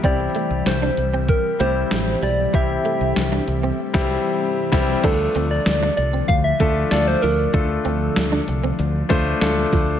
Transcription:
<<
  \new Staff \with { instrumentName = "Soft synth lead" } { \time 4/4 \key d \minor \tempo 4 = 96 d''4 c''4 bes'8 c''4 d''8 | e''2 r2 | a'8. d''8. d''8 f''16 e''8. d''16 c''16 bes'8 | a'2 r2 | }
  \new Staff \with { instrumentName = "Grand piano" } { \time 4/4 \key d \minor <g c' e' g'>4.~ <g c' e' g'>16 r8. <g c' e' g'>4~ <g c' e' g'>16 r16 | <g c' e' g'>4.~ <g c' e' g'>16 r8 <g c' e' g'>8 r8. <g c' e' g'>8 | <a d' f' a'>4.~ <a d' f' a'>16 r8. <a d' f' a'>8 <a d' f' a'>4 | <a d' f' a'>4.~ <a d' f' a'>16 r8. <a d' f' c''>8 <a d' f' a'>4 | }
  \new Staff \with { instrumentName = "Clean electric guitar" } { \time 4/4 \key d \minor c'16 r16 a16 r8 d'16 r16 c'16 r8 a16 r8. g16 r16 | c'16 r16 a16 r8 d'16 r16 c'16 r2 | d'16 r16 c'16 r8 d'16 r16 c'16 r8 a16 r8. f16 r16 | d'16 r16 c'16 r8 d'16 r16 c'16 r8 a16 r8. f16 r16 | }
  \new Staff \with { instrumentName = "String machine" } { \time 4/4 \key d \minor << { g'1 | a'1 | f'1 | r1 | } \\ { <e g c'>1~ | <e g c'>1 | <d f>1~ | <d f>1 | } >> }
  \new Staff \with { instrumentName = "Fingered electric bass" } { \clef bass \time 4/4 \key d \minor c,8 r16 c,16 c,8 c,8. r16 c,8 a,,8 b,,8 | c,8 r16 c,16 c,8 c,8 r16 c,8 r8. c,8 | d,8 d,8 d,8 c,8 d,8 d,8 d,8 d,8 | d,8 d,8 d,8 c,8 d,8 d,8 d,8 d,8 | }
  \new DrumStaff \with { instrumentName = "Drums" } \drummode { \time 4/4 <hh bd>8 hh8 <hh sn>8 hh8 <hh bd>8 hh8 <hh sn>8 hho8 | <hh bd>8 hh8 <hh sn>8 hh8 r16 <cymc bd sn>8. r8 <cymc bd sn>8 | <cymc hh bd>8 hh8 <hh sn tamb>8 hh8 <hh bd>8 <hh bd>8 <hh sn tamb>8 hho8 | <hh bd>8 hh8 <hh sn tamb>8 hh8 hh8 <hh bd>8 <hh sn tamb>8 <hho bd>8 | }
>>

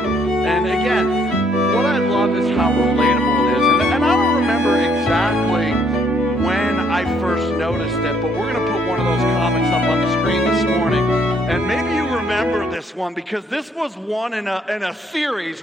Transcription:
<<
  \new Staff \with { instrumentName = "Violin" } { \time 6/8 \key e \dorian \tempo 4. = 94 d''8 fis''8 a''8 fis''8 e''8 fis''8 | e''8 d''8 cis''8 b'4 r8 | \key a \major fis''4 b''8 b''4 d'''8 | cis'''8 b''4 gis''4. |
e''8 gis''8 fis''8 e''8 d''8 b'8 | e''4. fis''8 e''8 d''8 | cis''8 e''8 b'8 cis''8 d''8 e''8 | gis''4. fis''8 e''8 d''8 |
cis''8 e''8 cis''8 d''8 e''8 fis''8 | gis''2~ gis''8 r8 | }
  \new Staff \with { instrumentName = "Cello" } { \time 6/8 \key e \dorian a2. | b2.~ | \key a \major b2. | b2. |
a4. b4. | a4. gis4 r8 | e'4. a'4. | gis'8 fis'8 e'8 d'4. |
e'4. fis'4. | gis'4. gis'8 b'8 fis'8 | }
  \new Staff \with { instrumentName = "Grand piano" } { \time 6/8 \key e \dorian d,8 <fis' a'>4. <fis' a'>4 | g,8 <e' g' b'>4. <e' g' b'>4 | \key a \major d,8 <d' fis' b'>4. <d' fis' b'>4 | e,8 <d' e' b'>4. <d' e' b'>4 |
a,,8 <cis' e' a'>4 d,8 <d' fis' b'>4 | e,8 <cis' e' a'>4 e,8 <b e' gis'>4 | a,,8 <cis' e' a'>4. <cis' e' a'>4 | b,,8 <b e' d''>4. <b e' d''>4 |
cis,8 <a e' e''>4 b,,8 <d' fis' d''>4 | e,8 <b e' e''>4. <b e' e''>4 | }
  \new Staff \with { instrumentName = "Viola" } { \time 6/8 \key e \dorian fis'2. | e'2. | \key a \major d'2.~ | d'2. |
cis'4. d'4. | cis'4. b4 r8 | e'4. e'4. | e'2. |
e'4. fis'4. | e'2~ e'8 r8 | }
>>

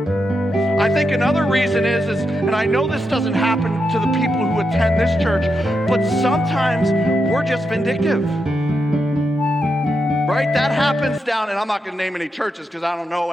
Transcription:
<<
  \new Staff \with { instrumentName = "Flute" } { \time 3/4 \key g \major \tempo 4 = 64 b'8 e''8 d''4. r8 | r4 a''8 fis''8 e''8 d''8 | c''16 e''16 fis''8 e''4. r8 | r4 a''16 g''16 fis''8 e''8 d''8 | }
  \new Staff \with { instrumentName = "Nylon-string guitar" } { \time 3/4 \key g \major g,16 b16 <b g'>16 d8 b16 <b g'>16 d8 b16 <b g'>16 d16 | a,16 c'16 <c' e'>16 e8 c'16 <c' e'>16 e16 e,16 gis16 <gis d'>16 b,16 | a,16 g16 <g c'>16 e8 g16 <g c'>16 e8 g16 <g c'>16 e16 | d16 a16 <a d'>16 d'8 a16 <a d'>16 d'8 a16 <a d'>16 d'16 | }
>>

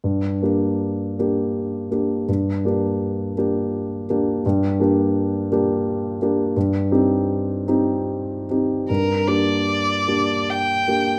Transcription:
<<
  \new Staff \with { instrumentName = "Violin" } { \time 3/4 \key g \minor \tempo 4 = 82 r2. | r2. | r2. | r2. |
bes'8 d''4. g''4 | }
  \new Staff \with { instrumentName = "Grand piano" } { \time 3/4 \key g \minor g,8 <bes d' g'>4 <bes d' g'>4 <bes d' g'>8 | g,8 <bes d' g'>4 <bes d' g'>4 <bes d' g'>8 | g,8 <bes d' g'>4 <bes d' g'>4 <bes d' g'>8 | g,8 <c' ees' g'>4 <c' ees' g'>4 <c' ees' g'>8 |
g,8 <bes d' g'>4 <bes d' g'>4 <bes d' g'>8 | }
>>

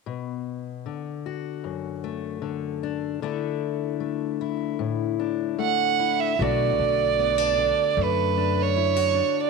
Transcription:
<<
  \new Staff \with { instrumentName = "Violin" } { \time 4/4 \key b \minor \tempo 4 = 76 r1 | r2. fis''8. e''16 | d''2 b'8. cis''4 d''16 | }
  \new Staff \with { instrumentName = "Steel-string acoustic guitar" } { \time 4/4 \key b \minor << { r4. fis'4 a4 d'8 | <a d' e'>4. e'4 d'4 e'8 | <d a d' fis'>4 b16 d'8. a8 d'8 e'16 fis'16 d'8 | } \\ { b,4 d4 fis,4 d4 | d4 a4 a,4 a4 | b,8 d4 d2~ d8 | } >> }
  \new Staff \with { instrumentName = "Upright bass" } { \clef bass \time 4/4 \key b \minor r1 | r1 | b,,8 b,,4. fis,2 | }
>>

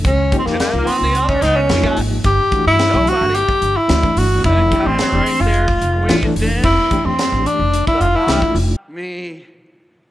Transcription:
<<
  \new Staff \with { instrumentName = "Tenor saxophone" } { \time 4/4 \key f \major \tempo 4 = 109 des'8~ des'32 c'32 bes8. c'8. des'16 ees'16 des'8. r8 | g'8. e'8. fis'8 g'8. e'8. fis'8 | e'8. c'4 f'4. r8. | e'8. c'8. d'8. e'16 f'16 e'8. r8 | }
  \new Staff \with { instrumentName = "Reed electric piano" } { \time 4/4 \key f \major r8 <f bes ees' g'>8 r16 <f bes ees' f'>8. <ees' g'>16 r8. <f bes ees' f'>16 <f bes ees' g'>8. | r8 <e a d' fis'>8 r16 <e a d' g'>8. <d' e'>16 r8. <e a d' fis'>16 <e a d' e'>8. | r8 <e a d' g'>8 <d' a'>16 <e a d' g'>8. r4 <e a d' f'>16 <e a d' a'>8. | r8 <e a d' g'>8 <d' f'>16 <e a d' g'>8. <d' g'>16 r8. <e a d' g'>16 <e' f'>8. | }
  \new Staff \with { instrumentName = "Upright bass" } { \clef bass \time 4/4 \key f \major des,8 r16 f,16 r16 c,16 r16 des,8. des,8 f,16 r16 aes,,8 | g,,16 r8 g,8 b,,16 r16 g,,8 r16 g,,16 r16 d,16 r16 g,,8 | f,,8 r16 a,,16 r16 e,,16 r16 f,,8. f,,8 a,,16 r16 f,,8 | f,,16 r8 f,8 a,,16 r16 f,,8 r16 f,,16 r16 c,16 r16 f,,8 | }
  \new DrumStaff \with { instrumentName = "Drums" } \drummode { \time 4/4 <hh bd>8 <hh bd>16 sn16 <hh sn>8 hho8 hh16 bd16 <hh sn>8 <hh sn>16 bd16 hho8 | <hh bd>8 <hh bd>8 <hh sn>8 hh8 hh16 bd16 hh8 <hh sn>16 bd16 hho8 | <hh bd>8 <hh bd>8 <hh sn>8 hho8 hh16 bd16 hh8 <hh sn>16 bd16 hho8 | <cymc bd>8 <hh bd>8 <hh sn>8 hh8 hh16 bd16 hh8 <hh sn>16 bd16 hho8 | }
>>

